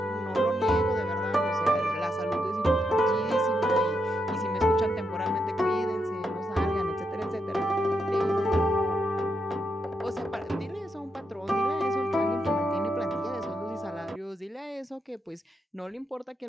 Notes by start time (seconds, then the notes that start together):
Already playing: G2 G4 A4 B4
0.03 tombak ka
0.35 C5, tombak tek, frame drum
0.61 A4
0.68 B4, frame drum, tombak dum
1.02 tombak ka
1.34 D5, tombak tek, frame drum
1.66 D5, tombak tek, frame drum
2.32 tombak tek, frame drum
2.64 G2 C5, frame drum, tombak dum
2.91 A4
2.98 B4
3.29 C5, tombak tek, frame drum
3.62 B4, tombak tek, frame drum
3.70 C5
3.76 B4
3.95 tombak ka
4.28 tombak tek, frame drum
4.61 A4, frame drum, tombak dum
4.90 B4, tombak ka
5.00 A4
5.09 G4
5.17 A4
5.26 G4, tombak tek, frame drum
5.58 F#4, tombak tek, frame drum
5.91 tombak ka
6.24 F#4, tombak tek, frame drum
6.30 G4
6.38 F#4
6.56 G2 G4, tombak dum, frame drum
6.89 tombak ka
7.22 tombak tek, frame drum
7.55 G4, tombak tek, frame drum
7.62 G4 A4
7.70 G4
7.77 G4
7.85 G4, tombak ka
7.92 G4
8.00 G4
8.08 G4
8.14 G4
8.19 G4 A4, tombak tek, frame drum
8.29 G4
8.37 G4
8.45 A4
8.52 G4, tombak dum, frame drum
8.86 tombak ka
9.18 tombak tek, frame drum
9.51 tombak tek, frame drum
9.84 tombak tek
9.92 tombak ka
10.00 tombak tek
10.08 tombak ka
10.17 tombak tek, frame drum
10.25 tombak ka
10.34 tombak tek
10.42 tombak ka
10.50 G2, frame drum
11.15 frame drum
11.48 G4, frame drum
11.81 G4
12.13 E4, frame drum
12.45 D4, frame drum
13.11 frame drum
13.43 frame drum
14.08 frame drum